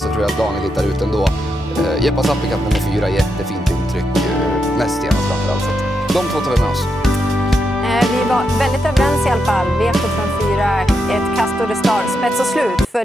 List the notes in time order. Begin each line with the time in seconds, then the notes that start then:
Already playing: D2 D3 F#3 A3 D4 E4 F#4 A4 F#5 D6
0.03 D4
0.27 A3, cross-stick, closed hi-hat
0.53 D4
0.78 C2 A3, closed hi-hat
1.03 E4
1.26 D2 D3 E4 D5 F#5 A5, kick, crash
1.75 E3 F#3 D4, closed hi-hat
2.00 B1
2.23 E4, snare, closed hi-hat
2.71 A1 D4, kick, closed hi-hat
3.19 F#3 B5, kick, closed hi-hat
3.66 B1 E4, kick, closed hi-hat
4.14 E3 F#3 D4 A4, snare, closed hi-hat
4.62 A3, closed hi-hat
5.10 G1 G2 B2 G3 D4 G4 B4 D5 B5 D6, kick, crash
5.60 C5, hi-hat pedal, open hi-hat
6.08 D5, snare, hi-hat pedal, open hi-hat
6.56 F#1 B4, kick, hi-hat pedal, open hi-hat
6.81 A4, open hi-hat
7.04 G1 G3 B3 D4 G4, kick, hi-hat pedal, open hi-hat
7.29 hi-hat pedal
7.52 kick, hi-hat pedal, open hi-hat
8.01 A4, snare, hi-hat pedal, open hi-hat
8.48 F#1, hi-hat pedal, open hi-hat
8.96 E1 B2 E3 G3 E4 G4 B4 E5 E6, kick, hi-hat pedal, open hi-hat
9.45 C5, hi-hat pedal, open hi-hat
9.68 E1
9.93 D5, snare, hi-hat pedal, open hi-hat
10.41 F#1 B4, hi-hat pedal, open hi-hat
10.65 A4
10.88 E1 G3 B3 E4 G4 F#6, kick, hi-hat pedal, open hi-hat
11.36 hi-hat pedal, open hi-hat
11.83 B4, snare, hi-hat pedal, open hi-hat
12.31 hi-hat pedal, open hi-hat
12.79 C2 C3 G3 C4 E4 G4 C5 C6 E6, kick, hi-hat pedal, open hi-hat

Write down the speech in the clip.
så tror jag att Daniel hittar ut ändå. Uh, Jeppa Sappikat nummer fyra, jättefint intryck uh, näst senast framförallt. Så att de två tar vi med oss. Eh, vi var väldigt överens i alla fall. V754, ett kast och det Star, spets och slut. För